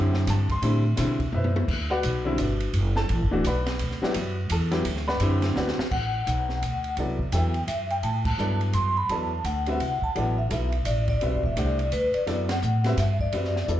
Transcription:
Already playing: F#2 D3 C4 E4 G4 F#5
0.14 snare
0.27 G2 A5, snare, hi-hat pedal, ride
0.49 C6, kick, ride
0.62 A2 D3 G3 C4 E4, ride
0.96 B2 D3 G3 C4 E4, snare, hi-hat pedal, ride
1.19 kick, ride
1.32 F#2 E4 B4 C5 E5, high tom
1.44 high tom
1.56 high tom
1.68 D2, kick, crash
1.90 F#4 B4 D5 F#5
2.03 B1, hi-hat pedal, ride
2.25 D3 G3 C4 E4
2.38 G1 D4 F#4 B4 D5, hi-hat pedal, ride
2.60 ride
2.73 F#1, ride
2.96 A4 A5, snare
3.09 A1, ride
3.21 F#1
3.31 D1 E3 A3 D4 F#4
3.44 B1 B4 D5 F#5 B5, hi-hat pedal, ride
3.66 snare, ride
3.79 D2, ride
3.91 snare
4.02 F#3 B3 E4 F#4 G4 B4 D5 F#5, muted upright bass stroke, snare
4.14 F#2, hi-hat pedal, ride
4.50 E2 A4 A5, hi-hat pedal, ride
4.71 F#3 B3 E4 G4, snare, ride
4.85 D2, ride
4.96 snare
5.08 B4 D5 F#5 B5, snare
5.20 F#2 D3 C4 E4 G4, hi-hat pedal, ride
5.42 snare, ride
5.56 D2 F#4 B4 D5 F#5, snare
5.68 snare
5.78 muted upright bass stroke, snare
5.91 A1 F#5, kick, crash
6.27 B1 F#5, hi-hat pedal, ride
6.49 snare
6.62 D2, hi-hat pedal, ride
6.84 ride
6.97 C2 F#3 B3 E4 A4 D5, ride
7.19 kick
7.32 E2 F#3 B3 E4 A4 E5 G5, hi-hat pedal, ride
7.54 ride
7.67 F#2 E5, hi-hat pedal, ride
7.90 G5, ride
8.03 A2 A5, ride
8.25 A5, kick, crash
8.38 G2 F#3 B3 E4 A4 D5, hi-hat pedal
8.61 ride
8.73 F#2 C6, hi-hat pedal, ride
8.97 B5
9.09 E2 F#3 B3 E4 A4 D5 A5, ride
9.44 D2 F#5, hi-hat pedal, ride
9.66 G3 C4 F#4 B4 E5, ride
9.80 C2 F#5, ride
10.02 A5, muted upright bass stroke, kick
10.15 A1 F#3 B3 E4 A4 D5 F#5, ride
10.38 E5
10.49 B1 F#3 B3 E4 A4 E5, hi-hat pedal, ride
10.72 ride
10.85 A1 D5, hi-hat pedal, ride
11.08 D5, kick, ride
11.21 B1 G3 C4 F#4 B4 E5, ride
11.33 F#1
11.44 D1 E5, kick
11.56 C2 A3 D4 G4 C5 D5 F#5, hi-hat pedal, ride
11.79 ride
11.92 D2 B4, hi-hat pedal, ride
12.14 D5, muted upright bass stroke, ride
12.26 F#2 F#3 B3 E4 A4 D5, snare, ride
12.49 F#5, snare, ride
12.62 A2, hi-hat pedal
12.84 G3 C4 F#4 B4 E5, snare, ride
12.97 G2 E5, snare, hi-hat pedal, ride
13.20 D5, kick
13.32 F#2 G3 C4 F#4 B4 E5, ride
13.44 snare
13.56 snare
13.68 E2 F#3 B3 E4 A4 D5, hi-hat pedal

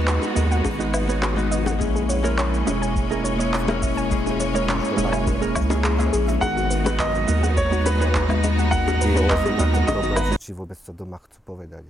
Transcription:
Already playing: D#2 G#3 B3 D#4 F#4 B4
0.07 B4, clap, shaker
0.22 high bongo, shaker
0.35 D#2 G#3 B3 D#4 F#4 A#4 D#5, shaker
0.51 F#5, shaker
0.64 G#1, kick, high bongo, shaker
0.78 G#3 B3 D#4 F#4 B4, shaker
0.94 B4, low woodblock, shaker
1.07 G#3 B3 D#4 F#4 B4 C#5, shaker
1.22 B4, clap, high bongo, shaker
1.36 G#3 B3 D#4 F#4 B4, shaker
1.51 D#5, shaker
1.66 F#5, high bongo, shaker
1.79 A#1 G#3 A#3 C#4 E4 G#4, kick, shaker
1.95 G#4, shaker
2.09 C#5, shaker
2.23 G#3 A#3 C#4 E4 A#4 C#5, high bongo, shaker
2.38 C#5, clap, shaker
2.54 shaker
2.65 E1 G#3 A#3 C#4 E4 G#4 E5, high bongo, shaker
2.82 G#5, shaker
2.95 kick, shaker
3.09 G#3 A#3 C#4 E4 G#4 A#4, shaker
3.24 C#5, high bongo, shaker
3.38 G#3 A#3 C#4 E4 C#5, shaker
3.53 C#5, clap, shaker
3.67 G#3 A#3 C#4 E4 A#4, high bongo, low woodblock, shaker
3.82 E5, kick, shaker
3.97 G#5, shaker
4.10 G#3 A#3 C#4 E4 G#4, kick, shaker
4.26 G#4, high bongo, shaker
4.40 C#5, shaker
4.54 G#3 A#3 C#4 E4 A#4 C#5, shaker
4.69 C#5, clap, high bongo, shaker
4.85 shaker
4.96 E1 G#3 A#3 C#4 E4 G#4 E5, shaker
5.12 G#5, low woodblock, shaker
5.26 kick, high bongo, shaker
5.40 G#3 A#3 C#4 E4 G#4 A#4, shaker
5.55 C#2 C#6, kick, low woodblock, shaker
5.69 G#3 A#3 C#4 E4 G#4, high bongo, shaker
5.84 G#4, clap, shaker
5.98 G#3 A#3 C#4 E4 G#4 E5, shaker
6.13 A#1 G#4, shaker
6.28 E5, high bongo, shaker
6.41 G#1 G#3 B3 D#4 F#4 A#4 F#5 A#5 A#6, kick, high bongo, shaker
6.56 F#4, shaker
6.70 B4, shaker
6.84 G#3 B3 D#4 F#4 B4, high bongo, shaker
6.99 B4 D#5, kick, clap, shaker
7.15 shaker
7.27 D#2 G#3 B3 D#4 F#4 A#4 D#5, shaker
7.43 F#5, high bongo, shaker
7.57 C#5, kick, shaker
7.71 G#3 B3 D#4 F#4 B4, shaker
7.86 B4, high bongo, shaker
7.99 G#3 B3 D#4 F#4 B4 C#5, shaker
8.15 B4, kick, clap, shaker
8.28 G#3 B3 D#4 F#4 B4, low woodblock, shaker
8.44 D#5, high bongo, shaker
8.59 F#5, shaker
8.71 G#3 B3 D#4 F#4 A#4 F#5, kick, shaker
8.88 F#4, high bongo, shaker
9.01 B4, shaker
9.15 G#3 B3 D#4 F#4 B4, shaker
9.29 B4 D#5, kick, clap, shaker
9.46 high bongo, shaker
9.57 D#2 G#3 B3 D#4 F#4 A#4 D#5, shaker
9.74 F#5, shaker
9.87 G#1 D#5, kick, high bongo, shaker
10.02 G#3 B3 D#4 F#4 B4, shaker
10.16 B4, low woodblock, shaker
10.30 G#3 B3 D#4 F#4 B4 C#5, shaker

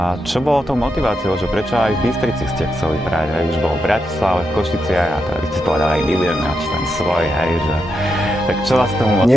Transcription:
Already playing: D#2 F3 A#3 D#4 G4 D#5
0.32 D#3 A#3 G4 D#5
0.76 C2 C3 D#4 C5 D#5 C6
1.18 C5 D#5
1.59 F4 D#5 G#5
2.03 D#4
2.43 D#4 D5 D#5 G5
2.87 F4
3.23 D#2 G4 C5 F5
3.64 G#4
4.01 G4 A#4 C5 D#5
4.42 C5
4.80 G4 A#4 C5
5.22 C5
5.63 D#2 A#4 D#5 D#6
6.02 G#4
6.40 G4 C6
7.16 F1 F2 F4 C5 A#5
7.55 A#4
7.91 G1 G2 D#5 G#5
7.95 D#4
8.30 C5
8.69 D#4 A#4 G5

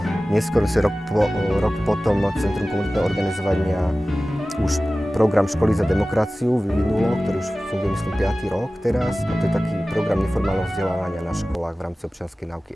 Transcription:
0.04 F#2 E3 G#3 B3 G#4 G#5
0.11 A3
0.53 C#2
0.63 B1
0.83 F#5
1.19 A1 E3 A3 C#4 F#4 F#5
1.49 B1 C#5
1.78 A1
2.07 A#1 A5
2.35 B1 D3 A3 B3 F#4 G#5
2.67 F#5
2.84 B1
2.94 A1 F#5
3.50 E2 E3 A3 D4 F#4
3.80 D2
4.08 C#2 D3 B3 C#4 F4
4.28 C#3
4.39 E5
4.57 C#2
4.65 D2 D3 A3 C#4 F#4
4.98 D5
5.25 D5
5.54 E2 C#5
5.82 D2 F#5
6.69 C#2 D3 A3 C#4 F#4 E5
6.89 F1
6.97 F#1 F#3 A3 E4 G#4
7.55 D5
7.83 A1 C#5
8.12 B1 G#5
8.90 C#2
9.00 G1 E5
9.19 G#1
9.27 A1 E3 A3 C#4 G#4
9.87 D5
10.15 B1 C#5
10.44 A1 F#5
10.86 E5
11.02 C#5
11.31 G#1
11.49 C2

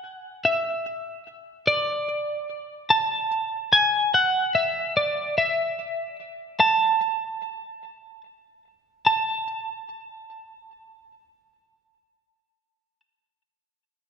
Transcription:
Already playing: F#5
0.45 E5
1.67 D5
2.90 A5
3.73 G#5
4.14 F#5
4.55 E5
4.97 D5
5.38 E5
6.60 A5
9.07 A5

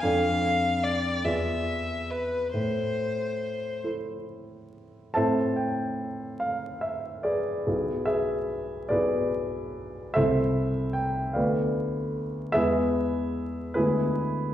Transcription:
0.03 F2 D4 A4 D5 F5
0.83 D5
1.24 E2 F4 G#4 D5 E5
2.10 B4
2.54 A2 C5
3.84 E4 A4 C5
5.14 A2 C4 E4 A4 C5 E5 A5
5.56 G5
6.40 F5
6.81 E5
7.23 G#4 B4 D5
7.67 B1 B3 E4 G#4
8.05 G#4 B4 E5
8.89 B1 B3 E4 G#4 B4 D5
10.14 C2 A3 E4 A4 C5 E5
10.93 G5
11.33 D2 A3 B3 B4 D5 F5
12.52 E2 G#3 B3 E4 G#4 B4 E5
13.74 D2 G#3 B3 E4 G#4 B4

